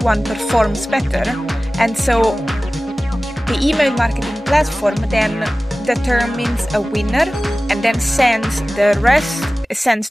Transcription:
Already playing: C#4 B4 E5 G#5
0.01 C#3, kick, closed hi-hat, ride
0.15 closed hi-hat
0.25 C#4, cross-stick, snare, open hi-hat
0.39 A#4, closed hi-hat
0.50 D#3 A#4, kick, clap, closed hi-hat, ride
0.64 cross-stick, closed hi-hat
0.75 G#3, open hi-hat
0.89 G#3
1.00 C#3, kick, closed hi-hat, ride
1.14 G#3, closed hi-hat, low conga
1.25 E3, snare, open hi-hat
1.49 C#3, kick, clap, closed hi-hat, ride
1.63 closed hi-hat
1.74 C#3, open hi-hat, low conga
1.88 closed hi-hat
1.99 C#4, kick, closed hi-hat, ride
2.13 G#3, closed hi-hat
2.24 cross-stick, open hi-hat
2.38 C#3, closed hi-hat
2.48 G#3, kick, clap, closed hi-hat, ride
2.62 F#3, cross-stick, closed hi-hat
2.73 D#3, open hi-hat
2.87 G#3
2.98 C#4, kick, closed hi-hat, ride
3.12 G#3, closed hi-hat, low conga
3.23 C#4, open hi-hat
3.37 kick, clap, closed hi-hat
3.48 G#3, kick, clap, closed hi-hat, ride
3.62 closed hi-hat
3.72 G#3, cross-stick, snare, open hi-hat
3.86 snare, closed hi-hat
3.97 C#3, kick, closed hi-hat, ride
4.11 closed hi-hat
4.22 C#4, cross-stick, snare, open hi-hat
4.36 closed hi-hat
4.47 D#3, kick, clap, closed hi-hat, ride
4.61 cross-stick, closed hi-hat
4.72 G#3, open hi-hat
4.85 G#3
4.96 C#3 C#4, kick, closed hi-hat, ride
5.10 G#3, closed hi-hat, low conga
5.21 E3, snare, open hi-hat
5.46 C#3, kick, clap, closed hi-hat, ride
5.60 closed hi-hat
5.71 C#3, cross-stick, open hi-hat, low conga
5.85 closed hi-hat
5.96 C#4 C#6, kick, closed hi-hat, ride
6.09 G#3, closed hi-hat
6.20 cross-stick, open hi-hat
6.34 C#3, closed hi-hat
6.45 G#3, kick, clap, closed hi-hat, ride
6.59 F#3, cross-stick, closed hi-hat
6.70 D#3, open hi-hat
6.84 G#3
6.95 C#4, kick, closed hi-hat, ride
7.09 G#3, closed hi-hat, low conga
7.20 C#4, open hi-hat
7.33 G#4, kick, clap
7.44 G#3 G#4, kick, clap, closed hi-hat, ride
7.58 closed hi-hat
7.69 G#3, open hi-hat
7.83 snare, closed hi-hat
7.94 C#3, kick, closed hi-hat, ride
8.08 closed hi-hat
8.19 C#4, cross-stick, snare, open hi-hat
8.33 closed hi-hat
8.44 D#3, kick, clap, closed hi-hat, ride
8.57 cross-stick, closed hi-hat
8.68 G#3, open hi-hat
8.82 G#3
8.93 C#3, kick, closed hi-hat, ride
9.07 G#3, closed hi-hat, low conga
9.18 E3, snare, open hi-hat
9.43 C#3, kick, clap, closed hi-hat, ride
9.57 closed hi-hat

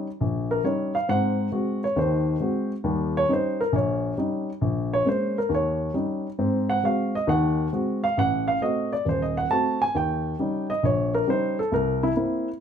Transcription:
0.21 A#1
0.51 A#4
0.64 G3 C#4 D#4 C#5
0.95 F5
1.09 G#2 C4 F#5
1.52 G#3 C4 F#4
1.84 C#5
1.96 D#2 D#3 C5
2.40 G#3 C4 F#4
2.84 D#2 G3
3.17 C#5
3.29 G3 C#4 D#4
3.33 C5
3.61 A#4
3.72 A#1 C#5
4.17 G3 C#4 D#4
4.61 A#1
4.93 C#5
5.05 G#3 A#3 C#4 C5
5.38 A#4
5.49 D#2
5.55 C#5
5.94 G3 C#4 D#4
6.39 G#2 C4
6.70 F#5
6.83 G#3 C4 F#4 F5
7.15 D#5
7.27 D#2 D#3 F#5
7.73 G#3 C4 F#4
8.04 F5
8.17 A1 F#5
8.48 F5
8.61 A3 C4 F#4 D#5
8.93 D5
9.05 D#1 C5
9.22 D#5
9.37 F#5
9.50 A3 C4 F#4 A5
9.82 G#5
9.95 D#2 G5
10.39 G3 C#4 D#4
10.70 D#5
10.83 A#1 C#5
11.14 A#4
11.27 G3 C#4 D#4 C5
11.59 A4
11.72 C2 A#4
12.03 E4
12.16 A#3 C4 E4

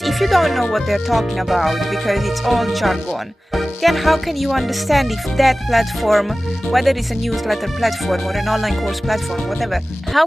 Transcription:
Already playing: D5 F5
0.09 A#1, cowbell, high conga, low conga, long guiro
0.27 F2 A#4
0.43 D4 F4 A#4 C5, cowbell, high conga, short guiro
0.61 D5, short guiro
0.78 F2 C5, cowbell, high conga, low conga, long guiro
0.95 A#4
1.12 A#1 D4 F4 G#4 A#4, cowbell, high conga, low conga, short guiro
1.30 short guiro
1.47 D#2 A#4 D#5, cowbell, high conga, long guiro
1.64 A#1 D#5 G5, high conga
1.80 D#4 G4 A#4, cowbell, high conga, short guiro
1.99 short guiro
2.15 A#1 A#4 D#5, cowbell, high conga, low conga, long guiro
2.49 G2 D#4 G4 A#4, cowbell, high conga, low timbale, short guiro
2.68 high conga, short guiro
2.84 D#2 D#4 G4 A#4 D#5 G5, high conga, high timbale, long guiro
3.52 D#2 D#4 G4 A#4 D#5 G5, high conga, high timbale, long guiro
3.87 D#2 D#4 G4 A#4 D#5 G5, high conga, high timbale, long guiro
4.04 D#2 D#4 G4 A#4 D#5 G5, high conga, high timbale, long guiro
4.22 D#2, high conga, long guiro
4.40 high conga
4.56 G2 D#4 G4 A#4 F5, high conga, short guiro
4.75 D#5, short guiro
4.91 A#1 D#5, high conga, low conga, long guiro
5.09 F5, high conga
5.24 A#1 D#4 G4 C5 G5, high conga, short guiro
5.43 G5, short guiro
5.60 A#1 G#5, high conga, long guiro
5.78 high conga
5.94 D2 D4 F4 A#4 F5, high conga, short guiro
6.12 D5, short guiro
6.29 F2 A#4, high conga, low conga, long guiro
6.46 high conga
6.63 F2 D4 F4 A#4, high conga, short guiro
6.81 short guiro
6.98 A#1, high conga, long guiro
7.15 high conga
7.32 D2 D4 F4 A#4 F5, high conga, short guiro
7.50 D5, short guiro
7.66 F2 D5, high conga, low conga, long guiro
7.84 F5
7.99 F2 D4 F4 A#4 G5, high conga, short guiro
8.18 G5, short guiro
8.34 A#1 G#5, high conga, long guiro
8.69 D2 D4 F4 A#4 F5, high conga, short guiro
8.87 D5, short guiro
9.03 F2 A#4, low conga, long guiro
9.21 low conga
9.37 A#1 D4 F4 A#4, low conga, short guiro
9.55 low conga, short guiro
9.72 D#2, high conga, long guiro
9.90 high conga
10.07 G2 D#4 G4 A#4 F5, high conga, short guiro

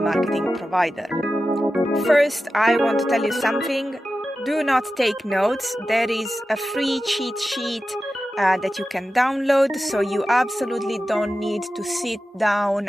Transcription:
Already playing: G#3 D#4 G#4
0.14 F#3 A#3 C#4 F#4
0.28 G#3 C#4 E4 G#4
0.46 A#3 E4 F#4 A#4
1.11 E3 A#3 C#4 E4
1.23 G#3 C#4 E4 G#4
1.75 F#3 A#3 C#4 F#4
1.85 G#3 C#4 E4 G#4
2.04 A#3 E4 F#4 A#4
2.67 A#3 E4 F#4 A#4
2.79 C#4 G#4 A#4 C#5
3.30 B3 B4
3.42 C#4 G#4 A#4 C#5
3.61 E4 A#4 C#5 E5
4.05 G#4
4.24 C#5
4.36 B4
4.56 G#4
5.00 C5
5.30 G#4
5.49 C5
5.63 B4
5.82 G#4
6.25 A#4
6.56 G#4
6.74 B4
6.88 A#4
7.07 G#4
7.52 C#5
7.82 G#4
8.02 C#5
8.15 B4
8.33 G#4
8.77 C#5
9.70 D#4
9.89 G4
10.27 G4
10.32 G#4
10.62 G4
11.15 F4

